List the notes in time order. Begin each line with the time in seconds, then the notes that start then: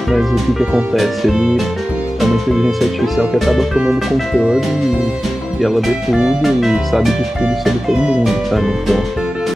Already playing: G3 A#3 C4 E4
0.07 C2 C3 G3 A#3 E4 G4 C5, brush sweep, kick
0.37 C3 G3 A#3 E4 G4, snare, hi-hat pedal
0.56 G4 A#4
0.67 G2 C3 G3 A#3 C4 E4 G4, brush sweep, kick
0.98 C3 G3 A#3 E4 G4 A#4 D5, snare, hi-hat pedal
1.17 snare
1.28 F2 F3 C4 D#4 A4 C5, brush sweep, kick
1.58 F3 C4 D#4 A4 C5, snare, hi-hat pedal
1.76 F4 G4 A#4, snare
1.89 C2 F3 C4 D#4 A4, brush sweep, kick
2.20 F3 C4 D#4 A4 C5, snare, hi-hat pedal
2.38 snare
2.50 F2 F3 C4 D#4 A4 C5, brush sweep, kick
2.80 F3 C4 D#4 A4, snare, hi-hat pedal
2.98 F3 A3 C4 D#4 F4 A4
3.11 D#2 F3 C4 D#4 A4, brush sweep, kick
3.41 D2 F3 C4 D#4 A4 D5, snare, hi-hat pedal
3.59 snare
3.71 C2 C3 G3 A#3 E4 G4 C5, brush sweep, kick
4.01 C3 G3 A#3 E4 G4 C5, snare, hi-hat pedal
4.19 G3 A#3 C4 E4 C5 E5, snare
4.32 G2 C3 G3 A#3 E4 G4, brush sweep, kick
4.63 C3 G3 A#3 E4 G4, snare, hi-hat pedal
4.81 snare
4.93 C2 C3 G3 A#3 C4 E4 G4, brush sweep, kick
5.22 C2 C3 G3 A#3 E4 G4, snare, hi-hat pedal
5.41 G3 A#3 C4 E4
5.53 A#1 C3 G3 A#3 E4 G4, brush sweep, kick
5.83 A1 C3 G3 A#3 E4 G4 E5 G5, snare, hi-hat pedal
6.02 snare
6.13 G1 D3 F3 B3 D4 G4 D5 F5, brush sweep, kick
6.44 D3 F3 B3 D4 G4 D5 F5, snare, hi-hat pedal
6.62 B4 C5 E5, snare
6.74 D2 D3 F3 G#3 B3 C4 D4 D#4 F#4 G4, brush sweep, kick
6.92 G3 B3 D4 F4
7.04 D3 F3 B3 D4 G4 D5 G5, snare, hi-hat pedal
7.23 snare
7.34 G1 D3 F3 B3 D4 G4 D5 F5, brush sweep, kick
7.65 B1 D3 F3 G3 B3 D4 F4 G4 D5 F5, snare, hi-hat pedal
7.84 B4 C5 E5
7.95 A1 D3 F3 B3 D4 G4, brush sweep, kick
8.25 G1 D3 F3 B3 D4 G4 B4 D5, snare, hi-hat pedal
8.44 snare
8.55 F1 F3 C4 D#4 A4 C5, brush sweep, kick
8.85 F3 C4 D#4 A4 C5, snare, hi-hat pedal
9.04 snare
9.16 C2 F3 C4 D#4 F4 A4, brush sweep, kick
9.34 F4 A4
9.46 F3 A3 C4 D#4 F4 A4, snare, hi-hat pedal